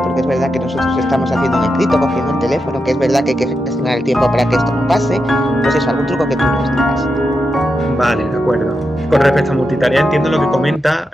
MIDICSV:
0, 0, Header, 1, 2, 480
1, 0, Start_track
1, 0, Tempo, 828729
1, 674, Tempo, 749064
1, 1151, Time_signature, 6, 3, 24, 8
1, 3554, Tempo, 763359
1, 4994, Tempo, 816327
1, 6647, End_track
2, 0, Start_track
2, 0, Title_t, "Grand piano"
2, 0, Program_c, 0, 0
2, 0, Control_c, 0, 64, 127
2, 0, Note_on_c, 0, 41, 39
2, 0, Note_on_c, 0, 53, 32
2, 0, Note_on_c, 0, 57, 30
2, 0, Note_on_c, 0, 72, 45
2, 0, Note_on_c, 0, 77, 41
2, 0, Note_on_c, 0, 81, 44
2, 0, Note_on_c, 0, 84, 58
2, 86, Note_on_c, 0, 60, 31
2, 157, Note_off_c, 0, 53, 0
2, 218, Note_on_c, 0, 64, 31
2, 286, Note_off_c, 0, 60, 0
2, 337, Note_on_c, 0, 60, 33
2, 410, Note_off_c, 0, 64, 0
2, 427, Note_off_c, 0, 81, 0
2, 429, Note_off_c, 0, 72, 0
2, 430, Note_off_c, 0, 77, 0
2, 432, Note_off_c, 0, 41, 0
2, 448, Note_off_c, 0, 84, 0
2, 449, Note_on_c, 0, 91, 61
2, 454, Note_off_c, 0, 60, 0
2, 455, Note_on_c, 0, 79, 50
2, 456, Note_on_c, 0, 88, 47
2, 457, Note_on_c, 0, 41, 40
2, 457, Note_on_c, 0, 84, 49
2, 461, Control_c, 0, 64, 0
2, 465, Note_off_c, 0, 57, 0
2, 559, Control_c, 0, 64, 127
2, 568, Note_on_c, 0, 58, 31
2, 678, Note_on_c, 0, 53, 30
2, 748, Note_off_c, 0, 58, 0
2, 771, Note_off_c, 0, 79, 0
2, 771, Note_off_c, 0, 88, 0
2, 772, Note_off_c, 0, 84, 0
2, 793, Note_off_c, 0, 91, 0
2, 795, Note_on_c, 0, 89, 57
2, 798, Note_on_c, 0, 60, 33
2, 804, Note_on_c, 0, 77, 42
2, 804, Note_on_c, 0, 86, 44
2, 805, Note_on_c, 0, 82, 44
2, 867, Note_off_c, 0, 53, 0
2, 907, Note_on_c, 0, 88, 60
2, 910, Note_off_c, 0, 77, 0
2, 910, Note_off_c, 0, 82, 0
2, 910, Note_off_c, 0, 86, 0
2, 913, Note_off_c, 0, 89, 0
2, 913, Note_on_c, 0, 76, 46
2, 915, Note_on_c, 0, 81, 46
2, 916, Note_on_c, 0, 84, 46
2, 919, Note_on_c, 0, 62, 34
2, 986, Note_off_c, 0, 60, 0
2, 1032, Note_on_c, 0, 60, 32
2, 1106, Note_off_c, 0, 62, 0
2, 1133, Note_off_c, 0, 41, 0
2, 1134, Note_off_c, 0, 76, 0
2, 1136, Note_off_c, 0, 81, 0
2, 1136, Note_off_c, 0, 84, 0
2, 1144, Note_on_c, 0, 86, 65
2, 1148, Note_off_c, 0, 88, 0
2, 1151, Note_on_c, 0, 79, 46
2, 1152, Note_off_c, 0, 60, 0
2, 1153, Note_on_c, 0, 74, 45
2, 1153, Note_on_c, 0, 82, 45
2, 1155, Note_on_c, 0, 41, 43
2, 1162, Control_c, 0, 64, 0
2, 1249, Control_c, 0, 64, 127
2, 1283, Note_on_c, 0, 58, 34
2, 1395, Note_on_c, 0, 50, 34
2, 1470, Note_off_c, 0, 58, 0
2, 1513, Note_on_c, 0, 62, 33
2, 1587, Note_off_c, 0, 50, 0
2, 1634, Note_on_c, 0, 67, 35
2, 1707, Note_off_c, 0, 62, 0
2, 1758, Note_on_c, 0, 62, 35
2, 1828, Note_off_c, 0, 67, 0
2, 1877, Note_on_c, 0, 50, 35
2, 1950, Note_off_c, 0, 62, 0
2, 1993, Note_on_c, 0, 58, 36
2, 2068, Note_off_c, 0, 50, 0
2, 2112, Note_on_c, 0, 67, 36
2, 2185, Note_off_c, 0, 58, 0
2, 2228, Note_on_c, 0, 58, 31
2, 2305, Note_off_c, 0, 67, 0
2, 2330, Note_off_c, 0, 79, 0
2, 2331, Note_off_c, 0, 74, 0
2, 2331, Note_off_c, 0, 82, 0
2, 2352, Note_off_c, 0, 86, 0
2, 2355, Note_on_c, 0, 50, 35
2, 2425, Note_off_c, 0, 58, 0
2, 2475, Note_on_c, 0, 58, 34
2, 2552, Note_off_c, 0, 50, 0
2, 2578, Note_off_c, 0, 41, 0
2, 2585, Note_on_c, 0, 87, 68
2, 2592, Note_on_c, 0, 80, 55
2, 2593, Note_on_c, 0, 75, 52
2, 2595, Note_on_c, 0, 34, 44
2, 2595, Note_on_c, 0, 84, 57
2, 2600, Note_off_c, 0, 58, 0
2, 2613, Control_c, 0, 64, 0
2, 2714, Control_c, 0, 64, 127
2, 2719, Note_on_c, 0, 58, 34
2, 2825, Note_off_c, 0, 80, 0
2, 2826, Note_off_c, 0, 75, 0
2, 2827, Note_off_c, 0, 84, 0
2, 2829, Note_on_c, 0, 89, 61
2, 2833, Note_on_c, 0, 85, 42
2, 2834, Note_on_c, 0, 77, 44
2, 2835, Note_on_c, 0, 82, 45
2, 2839, Note_off_c, 0, 87, 0
2, 2840, Note_on_c, 0, 49, 36
2, 2917, Note_off_c, 0, 58, 0
2, 2963, Note_on_c, 0, 60, 36
2, 3036, Note_off_c, 0, 49, 0
2, 3083, Note_on_c, 0, 68, 36
2, 3155, Note_off_c, 0, 60, 0
2, 3208, Note_on_c, 0, 60, 36
2, 3273, Note_off_c, 0, 68, 0
2, 3289, Note_off_c, 0, 77, 0
2, 3289, Note_off_c, 0, 85, 0
2, 3290, Note_off_c, 0, 82, 0
2, 3312, Note_off_c, 0, 89, 0
2, 3317, Note_on_c, 0, 92, 71
2, 3322, Note_on_c, 0, 80, 54
2, 3323, Note_on_c, 0, 85, 54
2, 3323, Note_on_c, 0, 89, 49
2, 3325, Note_on_c, 0, 49, 37
2, 3393, Note_off_c, 0, 60, 0
2, 3441, Note_on_c, 0, 58, 36
2, 3509, Note_off_c, 0, 49, 0
2, 3538, Note_off_c, 0, 80, 0
2, 3538, Note_off_c, 0, 85, 0
2, 3539, Note_off_c, 0, 89, 0
2, 3543, Note_on_c, 0, 94, 69
2, 3549, Note_on_c, 0, 87, 54
2, 3550, Note_on_c, 0, 68, 34
2, 3550, Note_on_c, 0, 90, 54
2, 3552, Note_off_c, 0, 92, 0
2, 3552, Note_on_c, 0, 82, 51
2, 3625, Note_off_c, 0, 58, 0
2, 3672, Note_on_c, 0, 58, 33
2, 3738, Note_off_c, 0, 68, 0
2, 3783, Note_on_c, 0, 49, 36
2, 3861, Note_off_c, 0, 58, 0
2, 3904, Note_on_c, 0, 58, 37
2, 3978, Note_off_c, 0, 49, 0
2, 4001, Note_off_c, 0, 34, 0
2, 4002, Note_off_c, 0, 87, 0
2, 4002, Note_off_c, 0, 90, 0
2, 4003, Note_off_c, 0, 82, 0
2, 4017, Note_on_c, 0, 92, 71
2, 4024, Note_off_c, 0, 94, 0
2, 4024, Note_on_c, 0, 80, 55
2, 4026, Note_on_c, 0, 89, 53
2, 4028, Note_off_c, 0, 58, 0
2, 4028, Note_on_c, 0, 85, 54
2, 4030, Note_on_c, 0, 37, 47
2, 4039, Control_c, 0, 64, 0
2, 4127, Control_c, 0, 64, 127
2, 4152, Note_on_c, 0, 60, 33
2, 4247, Note_off_c, 0, 89, 0
2, 4252, Note_off_c, 0, 80, 0
2, 4254, Note_off_c, 0, 85, 0
2, 4256, Note_on_c, 0, 89, 71
2, 4262, Note_on_c, 0, 82, 52
2, 4264, Note_on_c, 0, 77, 51
2, 4264, Note_on_c, 0, 85, 52
2, 4265, Note_off_c, 0, 92, 0
2, 4266, Note_on_c, 0, 49, 38
2, 4344, Note_off_c, 0, 60, 0
2, 4387, Note_on_c, 0, 63, 34
2, 4460, Note_off_c, 0, 49, 0
2, 4504, Note_on_c, 0, 68, 33
2, 4579, Note_off_c, 0, 63, 0
2, 4624, Note_on_c, 0, 63, 36
2, 4698, Note_off_c, 0, 68, 0
2, 4719, Note_off_c, 0, 82, 0
2, 4720, Note_off_c, 0, 77, 0
2, 4720, Note_off_c, 0, 85, 0
2, 4727, Note_off_c, 0, 37, 0
2, 4736, Note_on_c, 0, 85, 61
2, 4741, Note_off_c, 0, 89, 0
2, 4741, Note_on_c, 0, 73, 45
2, 4741, Note_on_c, 0, 82, 44
2, 4745, Note_on_c, 0, 39, 44
2, 4746, Note_on_c, 0, 78, 45
2, 4747, Note_off_c, 0, 63, 0
2, 4759, Control_c, 0, 64, 0
2, 4870, Note_on_c, 0, 58, 35
2, 4879, Control_c, 0, 64, 127
2, 4996, Note_on_c, 0, 54, 33
2, 5065, Note_off_c, 0, 58, 0
2, 5109, Note_on_c, 0, 63, 33
2, 5184, Note_off_c, 0, 54, 0
2, 5223, Note_on_c, 0, 66, 34
2, 5302, Note_off_c, 0, 63, 0
2, 5348, Note_on_c, 0, 63, 35
2, 5419, Note_off_c, 0, 66, 0
2, 5444, Note_off_c, 0, 73, 0
2, 5444, Note_off_c, 0, 82, 0
2, 5447, Note_off_c, 0, 78, 0
2, 5448, Note_off_c, 0, 39, 0
2, 5465, Note_off_c, 0, 85, 0
2, 5470, Note_off_c, 0, 63, 0
2, 5473, Note_on_c, 0, 39, 43
2, 5481, Control_c, 0, 64, 0
2, 5583, Control_c, 0, 64, 127
2, 5589, Note_on_c, 0, 58, 33
2, 5696, Note_on_c, 0, 80, 61
2, 5701, Note_on_c, 0, 68, 50
2, 5703, Note_on_c, 0, 73, 49
2, 5705, Note_on_c, 0, 77, 48
2, 5708, Note_on_c, 0, 54, 34
2, 5782, Note_off_c, 0, 58, 0
2, 5825, Note_on_c, 0, 61, 30
2, 5901, Note_off_c, 0, 54, 0
2, 5943, Note_on_c, 0, 65, 34
2, 6019, Note_off_c, 0, 61, 0
2, 6062, Note_on_c, 0, 61, 32
2, 6137, Note_off_c, 0, 65, 0
2, 6160, Note_off_c, 0, 68, 0
2, 6161, Note_off_c, 0, 73, 0
2, 6162, Note_off_c, 0, 77, 0
2, 6178, Note_off_c, 0, 80, 0
2, 6179, Note_on_c, 0, 87, 63
2, 6183, Note_on_c, 0, 75, 49
2, 6185, Note_on_c, 0, 84, 46
2, 6186, Note_on_c, 0, 54, 32
2, 6187, Note_on_c, 0, 80, 50
2, 6257, Note_off_c, 0, 61, 0
2, 6307, Note_on_c, 0, 58, 31
2, 6381, Note_off_c, 0, 54, 0
2, 6411, Note_off_c, 0, 75, 0
2, 6412, Note_off_c, 0, 84, 0
2, 6413, Note_off_c, 0, 80, 0
2, 6417, Note_on_c, 0, 85, 58
2, 6422, Note_on_c, 0, 78, 46
2, 6423, Note_on_c, 0, 73, 44
2, 6425, Note_on_c, 0, 82, 41
2, 6426, Note_off_c, 0, 87, 0
2, 6426, Note_on_c, 0, 65, 30
2, 6503, Note_off_c, 0, 58, 0
2, 6549, Note_on_c, 0, 58, 27
2, 6624, Note_off_c, 0, 65, 0
2, 6647, Note_off_c, 0, 39, 0
2, 6647, Note_off_c, 0, 58, 0
2, 6647, Note_off_c, 0, 73, 0
2, 6647, Note_off_c, 0, 78, 0
2, 6647, Note_off_c, 0, 82, 0
2, 6647, Note_off_c, 0, 85, 0
2, 6647, End_track
0, 0, End_of_file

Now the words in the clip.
porque es verdad que nosotros estamos haciendo un escrito, cogiendo el teléfono, que es verdad que hay que gestionar el tiempo para que esto no pase, pues eso, algún truco que tú nos digas. Vale, de acuerdo. Con respecto a multitarea, entiendo lo que comenta